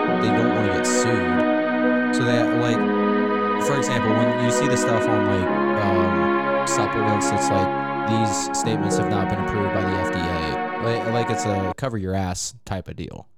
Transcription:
<<
  \new Staff \with { instrumentName = "Violin section" } { \time 6/8 \key ees \minor \tempo 4. = 42 <ees'' ges''>2. | <ees'' ces'''>2. | <des'' aes''>2. | <bes' ges''>2. | }
  \new Staff \with { instrumentName = "Clarinet" } { \time 6/8 \key ees \minor fis'4. dis'4. | aes'4 r8 ges'4. | f'4. des'4. | ees'2. | }
  \new Staff \with { instrumentName = "Grand piano" } { \time 6/8 \key ees \minor b,,8 b8 b'8 dis''8 b'8 dis'8 | aes,8 ces'8 ces''8 ees''8 ces''8 ees'8 | des,8 aes8 des''8 aes'8 des''8 des'8 | <ees, ees ges ges' bes' ges''>2. | }
  \new Staff \with { instrumentName = "Viola section" } { \time 6/8 \key ees \minor << { ees'2. | ees'2. | f'2. | ges'2. | } \\ { b2.~ | b2. | des'2. | ges2. | } >> }
  \new Staff \with { instrumentName = "Cello section" } { \clef bass \time 6/8 \key ees \minor b,2. | aes,2. | des2. | ees,2. | }
>>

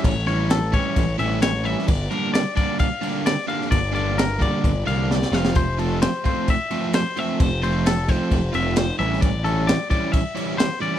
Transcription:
<<
  \new Staff \with { instrumentName = "Clean electric guitar" } { \time 4/4 \key a \phrygian \tempo 4 = 131 cis''8 cis''8 a'8 cis''4 e''8 cis''8 e''8 | d''8 bes'8 d''8 d''8 f''4 d''8 f''8 | d''8 d''8 bes'8 d''4 f''8 d''8 f''8 | c''8 a'8 c''8 c''8 e''4 c''8 e''8 |
c''8 c''8 a'8 c''4 e''8 c''8 e''8 | d''8 a'8 d''8 d''8 e''4 c''8 d''8 | }
  \new Staff \with { instrumentName = "Overdriven electric guitar" } { \time 4/4 \key a \phrygian <e g cis' e'>8 <e g cis' e'>8 r8 <e g cis' e'>8 r8 <e g cis' e'>8 r8 <e g cis' e'>8 | r8 <d g bes d'>8 r8 <d g bes d'>8 r8 <d g bes d'>8 r8 <d g bes d'>8 | r8 <d g bes d'>8 r8 <d g bes d'>8 r8 <d g bes d'>8 r8 <f a c' f'>8 | r8 <f a c' f'>8 r8 <f a c' f'>8 r8 <f a c' f'>8 r8 <f a c' f'>8 |
r8 <f a c' f'>8 r8 <f a c' f'>8 r8 <f a c' f'>8 r8 <e g cis' e'>8 | r8 <e g cis' e'>8 r8 <e g cis' e'>8 r8 <e g cis' e'>8 r8 <e g cis' e'>8 | }
  \new Staff \with { instrumentName = "Picked electric bass" } { \clef bass \time 4/4 \key a \phrygian a,,2 a,,8 a,,4. | g,,8 r2. r8 | g,,2 g,,8 c,4 f,,8~ | f,,4. r2 r8 |
f,,2 f,,8 f,,4 a,,8~ | a,,4. r2 r8 | }
  \new DrumStaff \with { instrumentName = "Drums" } \drummode { \time 4/4 <cymc bd>8 cymc8 <cymc sn>8 <cymc bd>8 <cymc bd>8 cymc8 <cymc sn>16 sn16 cymc16 sn16 | <cymc bd>8 cymc8 <cymc sn>8 <cymc bd>8 <cymc bd>8 cymc8 <cymc sn>16 sn16 cymc16 sn16 | <cymc bd>8 cymc8 <cymc sn>8 <cymc bd>8 <cymc bd>8 cymc8 sn16 sn16 sn16 sn16 | <cymc bd>8 cymc8 <cymc sn>8 <cymc bd>8 <cymc bd>8 cymc8 <cymc sn>8 cymc8 |
<cymc bd>8 cymc8 <cymc sn>8 <cymc bd>8 <cymc bd>8 cymc8 <cymc sn>16 sn16 cymc16 sn16 | <cymc bd>8 cymc8 <cymc sn>8 <cymc bd>8 <cymc bd>8 cymc8 <cymc sn>16 sn16 cymc8 | }
>>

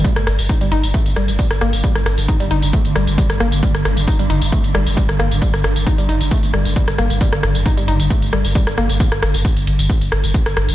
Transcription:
<<
  \new Staff \with { instrumentName = "Synth arpeggio sound" } { \clef bass \time 4/4 \key c \dorian \tempo 4 = 134 g16 r8. ees'16 g16 ees'16 r16 a16 r16 g16 r16 g16 r16 bes16 r16 | g16 r8. ees'16 g16 ees'16 r16 a16 r16 g16 r16 g16 r16 bes16 r16 | g16 r8. ees'16 g16 ees'16 r16 a16 r16 g16 r16 g16 r16 bes16 r16 | g16 r8. ees'16 g16 ees'16 r16 a16 r16 g16 r16 g16 r16 bes16 r16 |
g16 r8. ees'16 g16 ees'16 r16 a16 r16 g16 r16 g16 r16 bes16 r16 | r1 | }
  \new Staff \with { instrumentName = "Synth drone" } { \clef bass \time 4/4 \key c \dorian <g, d>1~ | <g, d>1~ | <g, d>1~ | <g, d>1~ |
<g, d>1~ | <g, d>1 | }
  \new Staff \with { instrumentName = "Sub bass" } { \clef bass \time 4/4 \key c \dorian r16 g,,16 g,,16 g,,16 r16 g,,16 g,,16 g,,16 r16 g,,16 g,,16 g,,16 r16 g,,16 g,,16 g,,16 | r16 g,,16 g,,16 g,,16 r16 g,,16 g,,16 g,,16 r16 g,,16 g,,16 g,,16 r16 g,,16 g,,16 g,,16 | r16 g,,16 g,,16 g,,16 r16 g,,16 g,,16 g,,16 r16 g,,16 g,,16 g,,16 r16 g,,16 g,,16 g,,16 | r16 g,,16 g,,16 g,,16 r16 g,,16 g,,16 g,,16 r16 g,,16 g,,16 g,,16 r16 g,,16 g,,16 g,,16 |
r16 g,,16 g,,16 g,,16 r16 g,,16 g,,16 g,,16 r16 g,,16 g,,16 g,,16 r16 g,,16 g,,16 g,,16 | r16 g,,16 g,,16 g,,16 r16 g,,16 g,,16 g,,16 r16 g,,16 g,,16 g,,16 r16 g,,16 g,,16 g,,16 | }
  \new DrumStaff \with { instrumentName = "Drums" } \drummode { \time 4/4 <hh bd tamb>16 <hh ss tamb>16 <hho cymr ss>16 <hh tamb>16 <hh bd tamb>16 <hh tamb>16 <hho cymr>16 <hh tamb>16 <hh bd>16 <hh tamb>16 <hho cymr ss>16 <hh tamb>16 <hh bd tamb>16 <hh ss tamb>16 <hho cymr ss>16 <hh tamb>16 | <hh bd tamb>16 <hh ss tamb>16 <hho cymr ss>16 <hh tamb>16 <hh bd>16 <hh tamb>16 <hho cymr>16 <hh tamb>16 <hh bd tamb>16 <hh tamb>16 <hho cymr ss>16 <hh tamb>16 <hh bd tamb>16 <hh ss tamb>16 <hho cymr ss>16 <hh tamb>16 | <hh bd tamb>16 <hh ss tamb>16 <hho cymr ss>16 <hh tamb>16 <hh bd tamb>16 <hh tamb>16 <hho cymr>16 <hh tamb>16 <hh bd>16 <hh tamb>16 <hho cymr ss>16 <hh tamb>16 <hh bd tamb>16 <hh ss tamb>16 <hho cymr ss>16 <hh tamb>16 | <hh bd tamb>16 <hh ss tamb>16 <hho cymr ss>16 <hh tamb>16 <hh bd>16 <hh tamb>16 <hho cymr>16 <hh tamb>16 <hh bd tamb>16 <hh tamb>16 <hho cymr ss>16 <hh tamb>16 <hh bd tamb>16 <hh ss tamb>16 <hho cymr ss>16 <hh tamb>16 |
<hh bd tamb>16 <hh ss tamb>16 <hho cymr ss>16 <hh tamb>16 <hh bd tamb>16 <hh tamb>16 <hho cymr>16 <hh tamb>16 <hh bd tamb>16 <hh tamb>16 <hho cymr ss>16 <hh tamb>16 <hh bd>16 <hh ss tamb>16 <hho cymr ss>16 <hh tamb>16 | <hh bd tamb>16 <hh ss tamb>16 <hho cymr ss>16 <hh tamb>16 <hh bd>16 <hh tamb>16 <hho cymr>16 <hh tamb>16 <hh bd tamb>16 <hh tamb>16 <hho cymr ss>16 <hh tamb>16 <hh bd tamb>16 <hh ss tamb>16 <hho cymr ss>16 <hh tamb>16 | }
>>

